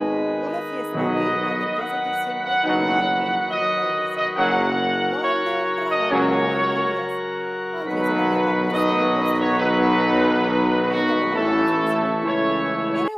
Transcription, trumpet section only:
0, 0, Header, 1, 2, 480
1, 0, Start_track
1, 0, Key_signature, 5, "major"
1, 0, Tempo, 864553
1, 522, Time_signature, 4, 2, 24, 8
1, 4363, Tempo, 874636
1, 6283, Tempo, 898204
1, 7203, End_track
2, 0, Start_track
2, 0, Title_t, "Trumpet section"
2, 0, Program_c, 0, 61
2, 0, Note_on_c, 0, 73, 119
2, 259, Note_off_c, 0, 73, 0
2, 517, Note_on_c, 0, 75, 119
2, 975, Note_off_c, 0, 75, 0
2, 993, Note_on_c, 0, 78, 127
2, 1349, Note_off_c, 0, 78, 0
2, 1355, Note_on_c, 0, 78, 127
2, 1463, Note_off_c, 0, 78, 0
2, 1470, Note_on_c, 0, 78, 127
2, 1927, Note_off_c, 0, 78, 0
2, 1947, Note_on_c, 0, 75, 127
2, 2286, Note_off_c, 0, 75, 0
2, 2309, Note_on_c, 0, 75, 127
2, 2364, Note_off_c, 0, 75, 0
2, 2422, Note_on_c, 0, 78, 127
2, 2889, Note_off_c, 0, 78, 0
2, 2905, Note_on_c, 0, 73, 127
2, 3251, Note_off_c, 0, 73, 0
2, 3276, Note_on_c, 0, 75, 127
2, 3384, Note_on_c, 0, 73, 127
2, 3389, Note_off_c, 0, 75, 0
2, 4112, Note_off_c, 0, 73, 0
2, 4360, Note_on_c, 0, 71, 127
2, 4820, Note_off_c, 0, 71, 0
2, 4843, Note_on_c, 0, 75, 127
2, 5181, Note_off_c, 0, 75, 0
2, 5208, Note_on_c, 0, 73, 127
2, 5313, Note_on_c, 0, 71, 127
2, 5317, Note_off_c, 0, 73, 0
2, 6013, Note_off_c, 0, 71, 0
2, 6038, Note_on_c, 0, 66, 127
2, 6263, Note_off_c, 0, 66, 0
2, 6281, Note_on_c, 0, 69, 126
2, 6735, Note_off_c, 0, 69, 0
2, 6762, Note_on_c, 0, 73, 120
2, 7101, Note_off_c, 0, 73, 0
2, 7123, Note_on_c, 0, 73, 113
2, 7203, Note_off_c, 0, 73, 0
2, 7203, End_track
0, 0, End_of_file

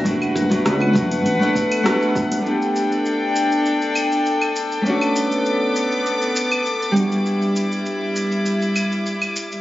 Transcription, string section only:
0, 0, Header, 1, 2, 480
1, 0, Start_track
1, 0, Tempo, 600000
1, 43, Time_signature, 4, 2, 24, 8
1, 7685, End_track
2, 0, Start_track
2, 0, Title_t, "String section"
2, 0, Program_c, 0, 48
2, 42, Note_on_c, 0, 78, 82
2, 43, Note_on_c, 0, 71, 91
2, 1943, Note_off_c, 0, 78, 0
2, 1944, Note_off_c, 0, 71, 0
2, 1958, Note_on_c, 0, 79, 84
2, 1960, Note_on_c, 0, 62, 69
2, 1962, Note_on_c, 0, 69, 67
2, 3861, Note_off_c, 0, 79, 0
2, 3862, Note_off_c, 0, 62, 0
2, 3877, Note_on_c, 0, 59, 73
2, 3881, Note_on_c, 0, 86, 83
2, 5531, Note_off_c, 0, 69, 0
2, 5543, Note_off_c, 0, 59, 0
2, 5563, Note_on_c, 0, 55, 64
2, 5563, Note_on_c, 0, 64, 63
2, 7685, Note_off_c, 0, 55, 0
2, 7685, Note_off_c, 0, 64, 0
2, 7685, Note_off_c, 0, 86, 0
2, 7685, End_track
0, 0, End_of_file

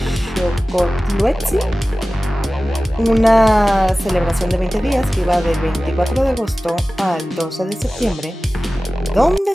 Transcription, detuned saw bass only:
0, 0, Header, 1, 2, 480
1, 0, Start_track
1, 0, Tempo, 413793
1, 1389, Time_signature, 4, 2, 24, 8
1, 10880, End_track
2, 0, Start_track
2, 0, Title_t, "Detuned saw bass"
2, 0, Program_c, 0, 39
2, 0, Note_on_c, 0, 29, 97
2, 170, Note_off_c, 0, 29, 0
2, 188, Note_on_c, 0, 29, 101
2, 650, Note_off_c, 0, 29, 0
2, 908, Note_on_c, 0, 29, 98
2, 1370, Note_off_c, 0, 29, 0
2, 1994, Note_on_c, 0, 31, 109
2, 2214, Note_off_c, 0, 31, 0
2, 2474, Note_on_c, 0, 31, 101
2, 2810, Note_off_c, 0, 31, 0
2, 4748, Note_on_c, 0, 29, 99
2, 5094, Note_off_c, 0, 29, 0
2, 5834, Note_on_c, 0, 31, 105
2, 6054, Note_off_c, 0, 31, 0
2, 6314, Note_on_c, 0, 31, 99
2, 6650, Note_off_c, 0, 31, 0
2, 9914, Note_on_c, 0, 29, 104
2, 10134, Note_off_c, 0, 29, 0
2, 10880, End_track
0, 0, End_of_file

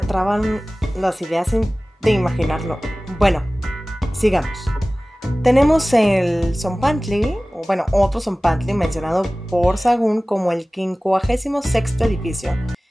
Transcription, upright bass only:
0, 0, Header, 1, 2, 480
1, 0, Start_track
1, 0, Key_signature, 2, "minor"
1, 0, Tempo, 801068
1, 973, Time_signature, 4, 2, 24, 8
1, 7637, End_track
2, 0, Start_track
2, 0, Title_t, "Upright bass"
2, 0, Program_c, 0, 32
2, 19, Note_on_c, 0, 33, 87
2, 226, Note_off_c, 0, 33, 0
2, 261, Note_on_c, 0, 33, 90
2, 388, Note_off_c, 0, 33, 0
2, 1222, Note_on_c, 0, 35, 98
2, 1427, Note_off_c, 0, 35, 0
2, 1456, Note_on_c, 0, 33, 95
2, 1584, Note_off_c, 0, 33, 0
2, 1704, Note_on_c, 0, 33, 85
2, 1908, Note_off_c, 0, 33, 0
2, 1935, Note_on_c, 0, 35, 79
2, 2143, Note_off_c, 0, 35, 0
2, 2181, Note_on_c, 0, 33, 91
2, 2307, Note_off_c, 0, 33, 0
2, 2412, Note_on_c, 0, 30, 87
2, 2621, Note_off_c, 0, 30, 0
2, 2659, Note_on_c, 0, 33, 83
2, 2865, Note_off_c, 0, 33, 0
2, 3139, Note_on_c, 0, 35, 93
2, 3345, Note_off_c, 0, 35, 0
2, 3372, Note_on_c, 0, 33, 91
2, 3502, Note_off_c, 0, 33, 0
2, 3621, Note_on_c, 0, 35, 82
2, 3827, Note_off_c, 0, 35, 0
2, 3854, Note_on_c, 0, 33, 83
2, 4062, Note_off_c, 0, 33, 0
2, 4098, Note_on_c, 0, 33, 91
2, 4226, Note_off_c, 0, 33, 0
2, 5058, Note_on_c, 0, 35, 88
2, 5265, Note_off_c, 0, 35, 0
2, 5295, Note_on_c, 0, 33, 87
2, 5424, Note_off_c, 0, 33, 0
2, 5539, Note_on_c, 0, 33, 78
2, 5746, Note_off_c, 0, 33, 0
2, 6980, Note_on_c, 0, 35, 92
2, 7186, Note_off_c, 0, 35, 0
2, 7216, Note_on_c, 0, 33, 99
2, 7345, Note_off_c, 0, 33, 0
2, 7459, Note_on_c, 0, 35, 91
2, 7637, Note_off_c, 0, 35, 0
2, 7637, End_track
0, 0, End_of_file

